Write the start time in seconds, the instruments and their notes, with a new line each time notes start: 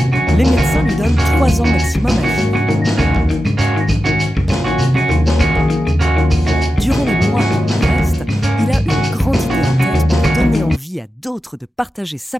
Already playing: fingered electric bass C3
0.12 clean electric guitar C#3 C#4 F#4, closed hi-hat, high conga, claves
0.26 fingered electric bass D#2, clean electric guitar D#3, tine electric piano F#3 A#3 C#4 D#4, closed hi-hat, low conga, shekere
0.43 tine electric piano F#3 A#3 C#4 F4, snare, high conga, shekere
0.57 clean electric guitar C#3 A#3 C#4 F#4, fingered electric bass D#3, kick, closed hi-hat, low conga, claves, shekere
0.73 fingered electric bass D#3, tine electric piano F#3 A#3 C#4 F#4, kick, high conga
0.89 clean electric guitar D#3, closed hi-hat, shekere
1.04 fingered electric bass D#2, clean electric guitar C#3, snare, closed hi-hat, claves, shekere
1.17 clean electric guitar A#3 C#4 F#4, closed hi-hat, shekere
1.33 clean electric guitar D#3, tine electric piano F#3 A#3 C#4 F4, closed hi-hat
1.48 kick, closed hi-hat, high conga, claves, shekere
1.64 clean electric guitar D#3 C#4 F#4, shekere
1.79 closed hi-hat, shekere
1.95 fingered electric bass A#1, clean electric guitar C#3, kick
2.07 clean electric guitar A#2, tine electric piano F#3 A#3 C#4 F4, snare, closed hi-hat, high conga, claves, shekere
2.23 clean electric guitar D#3 C#4 F#4, snare, shekere
2.37 fingered electric bass G#2, tine electric piano F#3 A#3 C#4 F#4, closed hi-hat, shekere
2.53 clean electric guitar C#3 C#4 F#4, closed hi-hat, high conga, claves
2.68 clean electric guitar D#3, tine electric piano F#3 A#3 C#4 D#4, closed hi-hat, low conga, shekere
2.85 snare, high conga, shekere
2.97 fingered electric bass D#2, clean electric guitar C#3 A#3 C#4 F#4, kick, closed hi-hat, low conga, claves, shekere
3.15 fingered electric bass D#2, kick, high conga
3.29 clean electric guitar D#3, closed hi-hat, shekere
3.45 fingered electric bass G#2, clean electric guitar C#3, closed hi-hat, high conga, claves, shekere
3.57 clean electric guitar A#3 C#4 F#4, closed hi-hat, shekere
3.76 clean electric guitar D#3, closed hi-hat
3.88 kick, closed hi-hat, high conga, claves, shekere
4.04 clean electric guitar D#3 C#4 F#4, low conga, shekere
4.19 closed hi-hat, shekere
4.37 fingered electric bass F#2, clean electric guitar C#3, kick
4.48 fingered electric bass A#1, clean electric guitar C#3, tine electric piano F#3 A#3 C#4 F4, snare, closed hi-hat, high conga, claves, shekere
4.64 clean electric guitar D#3 C#4 F#4, closed hi-hat, shekere
4.79 fingered electric bass C3, closed hi-hat, shekere
4.94 clean electric guitar C#3 C#4 F#4, closed hi-hat, high conga, claves
5.09 fingered electric bass D#2, clean electric guitar D#3, tine electric piano F#3 A#3 C#4 F4, closed hi-hat, low conga, shekere
5.26 tine electric piano F#3 A#3 C#4 F4, snare, shekere
5.39 fingered electric bass D#3, clean electric guitar A#3 C#4 F#4, muted clean electric guitar stroke, kick, closed hi-hat, low conga, claves, shekere
5.55 fingered electric bass D#3, tine electric piano F#3 A#3 C#4 G#4, kick, high conga
5.70 clean electric guitar D#3, closed hi-hat, shekere
5.87 fingered electric bass D#2, clean electric guitar C#3, closed hi-hat, high conga, claves, shekere
5.99 clean electric guitar A#3 C#4 F#4, closed hi-hat, shekere
6.17 clean electric guitar D#3, tine electric piano F#3 A#3 C#4 F4, closed hi-hat
6.31 tine electric piano F#5, kick, open hi-hat, high conga, claves, shekere
6.46 clean electric guitar D#3 C#4 F#4, tine electric piano D#5, low conga, shekere
6.61 tine electric piano F#5, closed hi-hat, shekere
6.78 fingered electric bass A#1, clean electric guitar C#3, kick, high conga
6.90 clean electric guitar C#3, tine electric piano F#3 A#3 C#4 G#4 D#5, snare, closed hi-hat, high conga, claves, shekere
7.07 clean electric guitar D#3 C#4 F#4, shekere
7.20 fingered electric bass G#2, tine electric piano F#3 A#3 C#4 G#4 C#5, closed hi-hat, shekere
7.37 clean electric guitar C#3 C#4 F#4, snare, closed hi-hat, high conga, claves
7.50 clean electric guitar D#3, tine electric piano F#3 A#3 C#4 F4 D#5, closed hi-hat, low conga, shekere
7.68 snare, shekere
7.81 fingered electric bass D#2, clean electric guitar C#3 A#3 C#4 F#4, kick, closed hi-hat, low conga, claves, shekere
7.98 fingered electric bass D#2, kick, high conga
8.13 closed hi-hat, shekere
8.28 fingered electric bass G#2, clean electric guitar C#3, snare, closed hi-hat, high conga, claves, shekere
8.43 clean electric guitar A#3 C#4, closed hi-hat, shekere
8.59 clean electric guitar D#3, closed hi-hat
8.73 kick, closed hi-hat, high conga, claves, shekere
8.88 clean electric guitar D#3 C#4 F#4, snare, low conga, shekere
9.04 closed hi-hat, shekere
9.20 fingered electric bass F#2, clean electric guitar C#3, kick, high conga
9.32 fingered electric bass A#1, clean electric guitar C#3, tine electric piano F#3 A#3 C#4 F4, snare, closed hi-hat, high conga, claves, shekere
9.50 clean electric guitar D#3 C#4 F#4, closed hi-hat, shekere
9.63 fingered electric bass C3, snare, closed hi-hat, shekere
9.79 clean electric guitar C#3 C#4 F#4, closed hi-hat, high conga, claves
9.92 fingered electric bass D#2, clean electric guitar D#3, tine electric piano F#3 A#3 C#4 F#4, closed hi-hat, low conga, shekere
10.09 tine electric piano F#3 A#3 C#4 F4, snare, shekere
10.23 clean electric guitar C#3 A#3 C#4 F#4, fingered electric bass D#3, kick, closed hi-hat, low conga, claves, shekere
10.40 fingered electric bass D#3, tine electric piano F#3 A#3 C#4 D#4, kick, high conga
10.55 clean electric guitar D#3, closed hi-hat, shekere
10.70 fingered electric bass D#2, clean electric guitar C#3, snare, closed hi-hat, high conga, claves, shekere